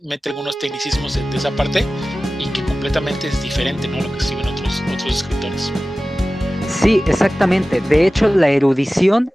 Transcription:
0.27 G#4
0.71 G#4
0.92 C#2 C#3 F3 G#3 C#4 G#4 A#4, kick, closed hi-hat
1.14 C#2 G#3 C#4 G#4, kick, closed hi-hat
1.36 F3 G#3 C#4 G#4, snare, closed hi-hat
1.58 C#2 G#3 C#4 G#4, kick, snare, closed hi-hat
1.80 C#3 F3 G#3 C#4 G#4, kick, closed hi-hat
2.01 C#2 C#4 G#4 A#4, closed hi-hat
2.05 G#3
2.14 G#4
2.24 F3 G#3 C#4 G#4, snare, closed hi-hat
2.45 C2 C#4 G#4, closed hi-hat
2.50 G#3
2.67 C#2 C#3 F3 G#3 C#4 G#4, kick, closed hi-hat
2.89 C#2 C#4 G#4, kick, closed hi-hat
2.93 G#3
3.10 F3 G#3 C#4 C#5, snare, closed hi-hat
3.15 G#4
3.32 C#2 C#4 G#4, kick, closed hi-hat
3.37 G#3
3.55 F2 C#3 F3 G#3 C#4 G#4 C#5, kick, closed hi-hat
3.77 F1 C#4 G#4, closed hi-hat
3.81 G#3
4.00 F3 G#3 C#4 G#4, snare, closed hi-hat
4.21 F1 G#3 C#4 G#4, kick, closed hi-hat
4.44 F#1 F#3 A#3 C#4 G#4, kick, closed hi-hat
4.65 F#1 A#3 C#4 G#4 A#4, kick, closed hi-hat
4.86 F#3 A#3 C#4 G#4, snare, closed hi-hat
5.08 F#1 A#3 C#4 G#4, kick, snare, closed hi-hat
5.31 F#2 F#3 A#3 C#4 G#4, kick, closed hi-hat
5.53 F#1 A#3 C#4 G#4, closed hi-hat
5.74 F#3 A#3 C#4 G#4, snare, closed hi-hat
5.96 F1 C#4 G#4 C#5, closed hi-hat
6.00 A#3
6.18 F#1 F#3 A#3 C#4 G#4, kick, closed hi-hat
6.39 F#1 C#4 G#4, kick, closed hi-hat
6.43 A#3
6.61 F#3 A#3 C#4 G#4, snare, closed hi-hat
6.83 F#1 A#3 C#4 G#4, kick, closed hi-hat
7.06 F#2 F#3 A#3 C#4 G#4, kick, snare
7.17 snare
7.27 F#1 A#3 C#4 G#4, snare
7.40 snare
7.49 F#3 A#3 C#4 G#4, snare
7.61 snare
7.71 C2 A#3 C#4 G#4, snare
7.83 snare
7.92 C#2 C#3 F3 G#3 C#4 F4 G#4, kick, snare
8.14 C#2 C#3 F3 G#3 C#4 F4 G#4, kick, crash

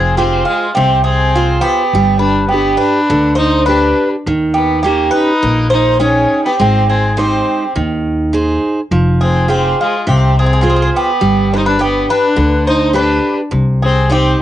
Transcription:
Already playing: F1 F3 C4 G#4
0.17 C4 F4 G4 G#4 C5
0.45 G#3 F4
0.74 C2 C3 C4 G4
1.04 C4 G#4
1.35 F4 G#4 C5
1.61 B3 G4
1.93 G1 G3
2.19 D4 B4
2.48 B3 D4 G4
2.53 G4 B4
2.77 D4 B4
3.10 D2 D3
3.35 D#4 C5
3.66 D4 G4 B4
4.26 D#2 D#3
4.54 B3 G4
4.83 A#3 C#4 D#4 G4
5.11 D#4 B4
5.42 A#1 A#3
5.70 D#4 C5
6.00 C#4 D#4 G#4 G5
6.45 B3 G4
6.58 G#1 G#3 C4 G4
6.88 C4 G#4
7.17 G#3 C4 D#4 G4 C5
7.76 D#2 D#3
8.33 D#4 G#4 C5
8.91 F1 F3
9.21 C4 G#4
9.48 C4 F4 G4 G#4 C5
9.81 G#3 F4
10.07 C2 C3 C4 G4
10.38 C4 G#4
10.46 G#4
10.53 G#4
10.61 F4 G#4 C5
10.70 G#4
10.76 G#4
10.82 G#4
10.95 B3 G4
11.21 G1 G3
11.53 D4 D#4 B4 C5
11.66 D4 B4
11.79 B3 D4 G4 B4
12.10 D4 B4
12.36 D2 D3
12.67 D#4 C5
12.93 D4 G4 B4
13.51 C2 C3
13.83 C4 G#4
14.10 C4 D#4 G4

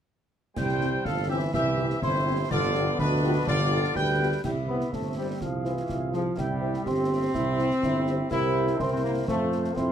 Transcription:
0.56 C2 E3 G3 C4 C5 G5 G6, concert bass drum, snare, crash
0.69 snare
0.80 C4 E4 G4, snare
1.04 G1 F3 A4 F5 F6, concert bass drum, snare
1.29 E3 C4 E4 G4 E5 E6
1.53 C2 E3 G4 E5 E6, concert bass drum, snare
1.77 C4 E4 G4
1.90 snare
2.01 G1 C3 E4 C5 C6, concert bass drum, snare
2.26 C4 E4 G4
2.50 G1 D3 F3 B3 F4 D5 D6, concert bass drum, snare, crash
2.63 snare
2.75 B3 F4 G4, snare
2.98 D2 B2 D4 B4 B5, concert bass drum, snare
3.23 B3 F4 G4
3.47 G1 D3 F4 D5 D6, concert bass drum, snare
3.71 B3 F4 G4
3.84 snare
3.95 D2 G3 B4 G5 G6, concert bass drum, snare
4.20 B3 F4 G4
4.44 C2 G3 E4 G4 E5 G5, concert bass drum, snare, crash
4.68 B3 G4 C5 E5 B5
4.81 snare
4.92 G1 A3 C4 A5, concert bass drum, snare
5.16 G3 G4 C5 E5 G5
5.41 C2 F3 F4 G#4 F5, concert bass drum, snare
5.64 E3 G#4 C5 E5 F5, snare
5.77 snare
5.89 C2, concert bass drum, snare
6.12 F3 G#4 C5 F5, snare
6.36 C2 G3 E4 G4 E5 G5, concert bass drum, snare
6.61 G4 C5 E5
6.74 snare
6.85 G1 C4 G4 C6, concert bass drum, snare
7.10 G4 C5 E5
7.34 C2 E4, concert bass drum, snare
7.58 G4 C5 E5, snare
7.71 snare
7.82 G1 E4, concert bass drum, snare
8.06 G4 C5 E5, snare
8.30 C2 E4 G4 A#4 C5 G5 E6, concert bass drum, snare, crash
8.67 snare
8.78 C2 C4 E4 A#4 C5 G5 C6, concert bass drum, snare
8.92 C4 C6
9.03 A#3 A#5
9.27 F2 A3 F4 A4 C5 F5 A5, concert bass drum, snare
9.52 snare
9.64 snare
9.76 F2 C4 E4 A4 C5 F5 C6, concert bass drum, snare

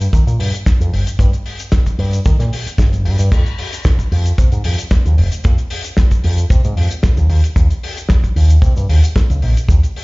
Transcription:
0.00 closed hi-hat, shaker
0.13 D#3, kick, closed hi-hat, shaker
0.27 A#2, closed hi-hat, shaker
0.39 G2, open hi-hat
0.54 closed hi-hat, shaker
0.66 kick, snare, closed hi-hat, shaker
0.80 F2, closed hi-hat, shaker
0.92 G1, open hi-hat
1.07 closed hi-hat, shaker
1.19 G2, kick, closed hi-hat, shaker
1.33 closed hi-hat, shaker
1.46 open hi-hat
1.59 closed hi-hat, shaker
1.72 kick, snare, closed hi-hat, shaker
1.86 kick, closed hi-hat, shaker
1.99 G2, open hi-hat
2.13 closed hi-hat, shaker
2.25 D#3, kick, closed hi-hat, shaker
2.39 A#2, snare, closed hi-hat, shaker
2.53 open hi-hat
2.66 muted picked electric bass stroke, closed hi-hat, shaker
2.78 G1, kick, snare, closed hi-hat, shaker
2.93 closed hi-hat, shaker
3.05 G2, open hi-hat
3.19 G2, closed hi-hat, shaker
3.32 F2, kick, closed hi-hat, crash, shaker
3.46 closed hi-hat, shaker
3.59 open hi-hat
3.73 closed hi-hat, shaker
3.84 kick, snare, closed hi-hat, shaker
3.99 kick, closed hi-hat, shaker
4.12 F2, open hi-hat
4.26 closed hi-hat, shaker
4.38 C3, kick, closed hi-hat, shaker
4.52 G#2, closed hi-hat, shaker
4.64 F2, open hi-hat
4.78 closed hi-hat, shaker
4.91 kick, snare, closed hi-hat, shaker
5.06 D#2, closed hi-hat, shaker
5.17 F1, open hi-hat
5.32 closed hi-hat, shaker
5.44 F2, kick, closed hi-hat, shaker
5.58 closed hi-hat, shaker
5.70 open hi-hat
5.84 closed hi-hat, shaker
5.97 kick, snare, closed hi-hat, shaker
6.11 kick, closed hi-hat, shaker
6.24 F2, open hi-hat
6.38 closed hi-hat, shaker
6.50 C3, kick, closed hi-hat, shaker
6.64 G#2, closed hi-hat, shaker
6.77 F2, open hi-hat
6.91 closed hi-hat, shaker
7.03 kick, snare, closed hi-hat, shaker
7.17 D#2, closed hi-hat, shaker
7.29 D#2, open hi-hat
7.44 closed hi-hat, shaker
7.56 D#2, kick, closed hi-hat, shaker
7.70 closed hi-hat, shaker
7.83 open hi-hat
7.97 closed hi-hat, shaker
8.09 kick, snare, closed hi-hat, shaker
8.24 kick, closed hi-hat, shaker
8.36 D#2, open hi-hat
8.50 closed hi-hat, shaker
8.62 C3, kick, closed hi-hat, shaker
8.76 G2, closed hi-hat, shaker
8.89 D#2, open hi-hat
9.04 closed hi-hat, shaker
9.16 kick, snare, closed hi-hat, shaker
9.30 C#2, closed hi-hat, shaker
9.42 A#1, open hi-hat
9.57 closed hi-hat, shaker
9.69 D#2, kick, closed hi-hat, shaker
9.83 closed hi-hat, shaker
9.96 open hi-hat

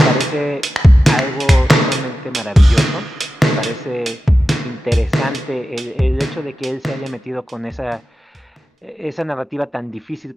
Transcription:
0.21 closed hi-hat
0.63 closed hi-hat
0.76 finger snap
0.85 kick
1.06 snare, closed hi-hat
1.19 finger snap
1.40 closed hi-hat
1.49 finger snap, kick, closed hi-hat
1.71 snare, clap
1.92 closed hi-hat
2.35 closed hi-hat
2.56 kick, crash
2.78 snare, closed hi-hat
3.21 closed hi-hat
3.42 snare
3.63 closed hi-hat
4.06 closed hi-hat
4.28 kick
4.49 snare, closed hi-hat
4.92 kick, closed hi-hat
5.13 snare
5.35 closed hi-hat
5.78 closed hi-hat
5.99 kick
6.21 snare, closed hi-hat
6.63 closed hi-hat
6.85 snare
7.06 closed hi-hat
7.49 closed hi-hat
7.70 kick
7.92 snare, closed hi-hat
8.35 kick, closed hi-hat
8.56 snare
8.78 closed hi-hat
9.21 closed hi-hat

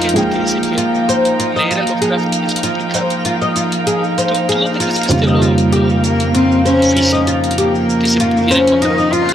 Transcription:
Already playing: F2 D#3 F3 A#3 C#4 D#4 F4 G4 F5 G5
0.02 closed hi-hat, shaker
0.09 closed hi-hat
0.14 F3 G#3 A#3 D#4 G#4, closed hi-hat, shaker
0.18 G5
0.33 shaker
0.47 shaker
0.63 closed hi-hat, shaker
0.78 F4, closed hi-hat, shaker
0.95 shaker
1.09 C5, closed hi-hat, shaker
1.25 closed hi-hat, shaker
1.40 F4, closed hi-hat, shaker
1.56 D#5, shaker
1.71 F4, closed hi-hat, shaker
1.87 closed hi-hat, shaker
2.01 G#4, closed hi-hat, shaker
2.19 shaker
2.32 closed hi-hat, shaker
2.49 closed hi-hat, shaker
2.56 closed hi-hat
2.63 F4, closed hi-hat, shaker
2.80 shaker
2.94 C5, closed hi-hat, shaker
3.10 closed hi-hat, shaker
3.25 F4, closed hi-hat, shaker
3.42 D#5, shaker
3.56 F4, closed hi-hat, shaker
3.72 closed hi-hat, shaker
3.87 G#4, closed hi-hat, shaker
4.04 shaker
4.18 C5, closed hi-hat, shaker
4.35 closed hi-hat, shaker
4.49 G#4, closed hi-hat, shaker
4.66 shaker
4.80 F4, closed hi-hat, shaker
4.96 closed hi-hat, shaker
5.03 closed hi-hat
5.09 F2 C#3 D#3 G3 A#3 F4, closed hi-hat, shaker
5.13 G4
5.27 D#5, shaker
5.42 F4, shaker
5.58 closed hi-hat, shaker
5.72 G4, closed hi-hat, shaker
5.90 shaker
6.04 A#3, closed hi-hat, shaker
6.20 closed hi-hat, shaker
6.34 C4 F4, closed hi-hat, shaker
6.52 shaker
6.65 C#4 C5, closed hi-hat, shaker
6.82 closed hi-hat, shaker
6.96 F4, closed hi-hat, shaker
7.13 D#5, shaker
7.27 F4, closed hi-hat, shaker
7.44 closed hi-hat, shaker
7.51 closed hi-hat
7.58 A#3 G4, closed hi-hat, shaker
7.75 shaker
7.90 shaker
8.05 closed hi-hat, shaker
8.20 F4, closed hi-hat, shaker
8.37 shaker
8.51 C#4 C5, closed hi-hat, shaker
8.67 closed hi-hat, shaker
8.82 D#4 F4, closed hi-hat, shaker
8.98 D#5, shaker
9.12 F4, closed hi-hat, shaker
9.29 closed hi-hat

